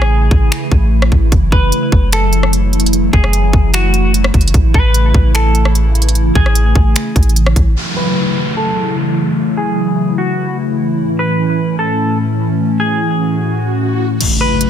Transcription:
Already playing: 808-style bass A1, analog synth pad C#3 E3 A3 E4, clean electric guitar G#4
0.02 cross-stick
0.31 808-style bass A1, kick
0.52 finger snap
0.72 808-style bass A1, kick
1.02 cross-stick
1.12 808-style bass A1, kick
1.32 808-style bass F#1, analog synth pad F#3, kick, closed hi-hat
1.52 808-style bass F#1, clean electric guitar B4, kick
1.72 closed hi-hat
1.92 808-style bass F#1, kick
2.12 clean electric guitar A4, finger snap, closed hi-hat
2.33 closed hi-hat
2.43 cross-stick
2.53 closed hi-hat
2.73 closed hi-hat
2.80 closed hi-hat
2.86 closed hi-hat
2.93 closed hi-hat
3.13 808-style bass F#1, clean electric guitar G#4, kick
3.24 cross-stick
3.33 closed hi-hat
3.53 808-style bass F#1, kick
3.74 clean electric guitar F#4, finger snap, closed hi-hat
3.94 closed hi-hat
4.14 closed hi-hat
4.24 cross-stick
4.34 808-style bass F#1, kick, closed hi-hat
4.41 closed hi-hat
4.48 closed hi-hat
4.54 808-style bass A1, analog synth pad C#3 E3 E4, kick, closed hi-hat
4.74 808-style bass A1, clean electric guitar B4, kick
4.94 closed hi-hat
5.14 808-style bass A1, kick
5.35 clean electric guitar A4, finger snap, closed hi-hat
5.55 closed hi-hat
5.65 cross-stick
5.75 closed hi-hat
5.95 closed hi-hat
6.02 closed hi-hat
6.09 closed hi-hat
6.15 closed hi-hat
6.35 808-style bass A1, clean electric guitar G#4, kick
6.46 cross-stick
6.55 closed hi-hat
6.75 808-style bass A1, kick
6.96 finger snap, closed hi-hat
7.16 808-style bass A1, kick, closed hi-hat
7.23 closed hi-hat
7.29 closed hi-hat
7.36 closed hi-hat
7.46 cross-stick
7.56 808-style bass A1, kick, closed hi-hat
7.76 analog synth pad C#3 E3 F#3 A3 E4, downlifter
7.96 clean electric guitar B4
8.57 clean electric guitar A4
9.57 clean electric guitar G#4
10.18 clean electric guitar F#4
10.98 analog synth pad A2 A3 C#4, swell
11.19 clean electric guitar B4
11.79 clean electric guitar A4
12.80 clean electric guitar G#4
14.21 analog synth pad C#3 E3 F#3 A3 E4, closed hi-hat, crash, impact
14.41 clean electric guitar B4
14.61 closed hi-hat

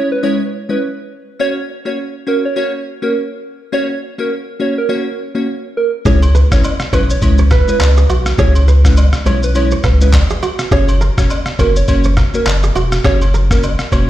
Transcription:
Already playing: synth keys G#3 C#4 E4 C#5
0.12 soft synth lead B4
0.23 synth keys G#3 C#4 E4 C#5, soft synth lead C#5
0.69 synth keys G#3 C#4 E4 C#5, soft synth lead B4
1.39 synth keys A#3 C#4 F#4 C#5, soft synth lead C#5
1.85 synth keys A#3 C#4 F#4 C#5, soft synth lead C#5
2.27 synth keys A#3 C#4 F#4 C#5, soft synth lead A#4
2.45 soft synth lead C#5
2.56 synth keys A#3 C#4 F#4 C#5, soft synth lead C#5
3.02 synth keys A#3 C#4 F#4 C#5, soft synth lead A#4
3.72 synth keys A#3 C#4 F#4 C#5, soft synth lead C#5
4.18 synth keys A#3 C#4 F#4 C#5, soft synth lead A#4
4.60 synth keys A#3 C#4 F#4 C#5, soft synth lead C#5
4.78 soft synth lead A#4
4.89 synth keys A#3 C#4 F#4 C#5
5.35 synth keys A#3 C#4 F#4 C#5
5.77 soft synth lead A#4
6.05 sub bass C#2, synth keys G#3 C#4 E4 C#5, kora G#4, soft synth lead C#5, kick, shaker
6.22 high agogo, shaker
6.35 kora B4, shaker
6.51 sub bass G#1, synth keys G#3 C#4 E4 C#5, soft synth lead C#5, kick, cross-stick, shaker
6.64 high agogo, low woodblock, shaker
6.80 cross-stick, shaker
6.93 sub bass B1, synth keys G#3 C#4 E4 C#5, soft synth lead B4, kora C#5, kick, high agogo, shaker
7.10 soft synth lead C#5, shaker
7.22 sub bass C#2, synth keys G#3 C#4 E4 C#5, soft synth lead C#5, kick, high agogo, shaker
7.38 kora C#5, shaker
7.50 kora B4, kick, cross-stick, shaker
7.68 synth keys G#3 C#4 E4 C#5, soft synth lead B4, shaker
7.80 sub bass C#2, cross-stick, clap, high agogo, low woodblock, shaker
7.97 kora G#4, shaker
8.09 sub bass B1, kora F#4, high agogo, shaker
8.26 cross-stick, shaker
8.38 sub bass C#2, synth keys G#3 C#4 E4 C#5, kora G#4, soft synth lead C#5, kick, shaker
8.55 high agogo, shaker
8.68 kora B4, shaker
8.84 synth keys G#3 C#4 E4 C#5, soft synth lead B4, kick, cross-stick, shaker
8.97 high agogo, low woodblock, shaker
9.13 cross-stick, shaker
9.26 sub bass B1, synth keys G#3 C#4 E4 C#5, kora C#5, soft synth lead C#5, high agogo, shaker
9.43 soft synth lead B4, shaker
9.55 synth keys G#3 C#4 E4 C#5, soft synth lead C#5, high agogo, shaker
9.71 kora C#5, shaker
9.83 sub bass C#2, kora B4, kick, cross-stick, shaker
10.01 synth keys G#3 C#4 E4 C#5, soft synth lead B4, shaker
10.13 kick, cross-stick, clap, high agogo, low woodblock, shaker
10.30 kora G#4, shaker
10.43 kora F#4, high agogo, shaker
10.59 cross-stick, shaker
10.71 sub bass F#1, synth keys A#3 C#4 F#4 C#5, kora G#4, soft synth lead C#5, kick, shaker
10.88 high agogo, shaker
11.01 kora A#4, shaker
11.17 sub bass E1, synth keys A#3 C#4 F#4 C#5, soft synth lead C#5, kick, cross-stick, shaker
11.30 high agogo, low woodblock, shaker
11.46 cross-stick, shaker
11.59 sub bass F#1, synth keys A#3 C#4 F#4 C#5, soft synth lead A#4, kora C#5, kick, high agogo, shaker
11.76 soft synth lead C#5, shaker
11.88 sub bass F#1, synth keys A#3 C#4 F#4 C#5, soft synth lead C#5, kick, high agogo, shaker
12.04 kora C#5, shaker
12.17 kora A#4, kick, cross-stick, shaker
12.34 synth keys A#3 C#4 F#4 C#5, soft synth lead A#4, shaker
12.46 sub bass F#1, cross-stick, clap, high agogo, low woodblock, shaker
12.63 kora G#4, shaker
12.75 sub bass E1, kora F#4, high agogo, shaker
12.92 cross-stick, shaker
13.04 sub bass F#1, synth keys A#3 C#4 F#4 C#5, kora G#4, soft synth lead C#5, kick, cross-stick, shaker
13.21 high agogo, shaker
13.34 kora A#4, shaker
13.50 synth keys A#3 C#4 F#4 C#5, soft synth lead A#4, kick, cross-stick, shaker
13.63 high agogo, low woodblock, shaker
13.79 cross-stick, shaker
13.92 sub bass E1, synth keys A#3 C#4 F#4 C#5, kora C#5, soft synth lead C#5, kick, high agogo, shaker

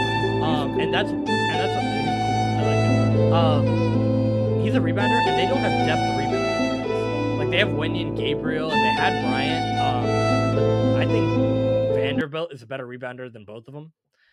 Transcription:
Already playing: double bass A1, violin A5
0.23 felt piano G4
0.50 felt piano C4
0.76 felt piano G4
1.02 felt piano D4
1.27 double bass A1, felt piano A3, violin A5
1.54 felt piano A4, violin F#5
1.80 felt piano C4, violin G5
2.07 violin F#5
2.60 felt piano A4, violin E5
2.88 felt piano C4
3.14 felt piano A4, violin C5
3.41 felt piano C4
3.66 felt piano E4, violin B4
3.94 felt piano C4, violin C5
4.47 felt piano A4
4.73 felt piano C4
4.99 double bass A1, felt piano B3, violin A5
5.26 felt piano G4, violin F#5
5.51 felt piano B3, violin G5
5.79 violin F#5
6.32 felt piano G4, violin E5
6.59 felt piano C4
6.84 double bass A1, felt piano A4, violin B4
7.12 felt piano D4
7.38 felt piano F#4
7.65 felt piano D4
8.18 felt piano A4
8.44 felt piano C4
8.70 double bass A1, felt piano A3, violin A5
8.96 felt piano A4, violin F#5
9.23 felt piano C4, violin G5
9.49 violin F#5
9.76 violin F#5
10.03 felt piano A4, violin E5
10.30 felt piano C4
10.56 felt piano A4, violin C5
10.83 felt piano C4
11.08 felt piano E4, violin B4
11.36 felt piano C4, violin C5
11.90 felt piano A4
12.16 felt piano C4

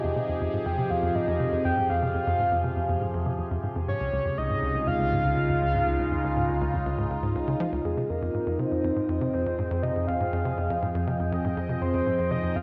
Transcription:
Already playing: synth drone F2, analog synth pad C3 F3 G4 G#4, soft synth lead D#5
0.04 analog synth bass F2
0.16 analog synth bass C3
0.29 analog synth bass F2
0.41 analog synth bass F2
0.53 analog synth bass G#2
0.66 analog synth bass F2, soft synth lead G5
0.78 analog synth bass C3
0.90 analog synth bass F2, soft synth lead F5
1.03 analog synth bass F2
1.15 analog synth bass G#2, soft synth lead D#5
1.28 analog synth bass F2
1.40 analog synth bass C3
1.52 analog synth bass F2
1.65 analog synth bass F2, soft synth lead G5
1.77 analog synth bass G#2
1.90 analog synth bass F2, soft synth lead F5
2.02 analog synth bass C3
2.14 analog synth bass F2
2.27 analog synth bass F2
2.39 analog synth bass G#2
2.52 analog synth bass F2
2.64 analog synth bass C3
2.76 analog synth bass F2
2.89 analog synth bass F2
3.01 analog synth bass G#2
3.13 analog synth bass F2
3.26 analog synth bass C3
3.38 analog synth bass F2
3.51 analog synth bass F2
3.63 analog synth bass G#2
3.75 analog synth bass F2
3.88 synth drone C#2, analog synth bass G#2, analog synth pad C#3, soft synth lead C#5
4.00 analog synth bass C#2
4.11 analog synth bass C#2, analog synth pad G#3
4.25 analog synth bass F2
4.32 analog synth pad F4
4.38 analog synth bass C#2, soft synth lead D#5
4.50 analog synth bass G#2
4.55 analog synth pad D#4
4.62 analog synth bass C#2
4.75 analog synth bass C#2
4.87 analog synth bass F2, soft synth lead F5
5.00 analog synth bass C#2
5.12 analog synth bass G#2
5.24 analog synth bass C#2
5.37 analog synth bass C#2
5.49 analog synth bass F2
5.62 analog synth bass C#2
5.74 analog synth bass G#2
5.86 analog synth bass C#2
5.99 analog synth bass C#2
6.11 analog synth bass F2
6.24 analog synth bass C#2
6.36 analog synth bass G#2
6.48 analog synth bass C#2
6.61 analog synth bass C#2
6.73 analog synth bass F2
6.86 analog synth bass C#2
6.98 analog synth bass G#2
7.10 analog synth bass C#2
7.23 analog synth bass G#2
7.35 analog synth bass C#2
7.48 analog synth bass C#3
7.60 analog synth bass F3
7.72 analog synth bass C#2
7.85 synth drone F2, analog synth bass F2, analog synth pad F3, soft synth lead G#4, synth texture D#5
7.97 analog synth bass C3, analog synth pad C4
8.09 analog synth bass F2, soft synth lead A#4, analog synth pad G5
8.22 analog synth bass F2
8.34 analog synth bass G#2
8.47 analog synth bass F2
8.59 analog synth bass C3, soft synth lead C5
8.72 analog synth bass F2
8.84 analog synth bass F2
8.96 analog synth bass G#2
9.09 analog synth bass F2, analog synth pad G#4
9.21 analog synth bass C3
9.33 analog synth bass F2, soft synth lead C5
9.46 analog synth bass F2
9.59 analog synth bass G#2
9.71 analog synth bass F2
9.83 analog synth bass C3, soft synth lead D#5
9.96 analog synth bass F2
10.08 analog synth bass F2, soft synth lead F5
10.20 analog synth bass G#2
10.33 analog synth bass F2
10.45 analog synth bass C3
10.58 analog synth bass F2
10.70 analog synth bass F2
10.82 analog synth bass G#2
10.95 analog synth bass F2
11.07 analog synth bass C3
11.19 analog synth bass F2
11.32 analog synth bass F2
11.44 analog synth bass G#2
11.57 analog synth bass F2
11.69 analog synth bass C3
11.81 analog synth bass F2, soft synth lead C5
11.94 analog synth bass F2
12.06 analog synth bass G#2
12.19 analog synth bass F2
12.31 analog synth bass C3, soft synth lead D#5
12.43 analog synth bass F2
12.56 analog synth bass F2, soft synth lead F5

